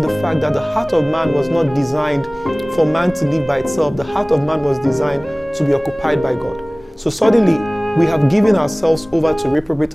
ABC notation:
X:1
M:6/8
L:1/8
Q:3/8=50
K:Ab
V:1 name="Alto saxophone"
c e c2 A B | c d c z A A | B d2 B2 z | A4 z A |]
V:2 name="Upright piano"
[A,CEc]2 z [=E,C=EB]2 z | [C,G,A,Fc']2 z [G,A,CFc]2 z | [G,DEB]2 z [G,DE=AB]2 z | [A,CEc]2 z [A,CEc]2 z |]
V:3 name="Upright piano" clef=bass
[A,,,A,,]3 [C,,C,]3 | [F,,,F,,]6 | [E,,E,]6 | [A,,,A,,]6 |]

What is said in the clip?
the fact that the heart of man was not designed for man to live by itself. The heart of man was designed to be occupied by God. So suddenly, we have given ourselves over to reprobate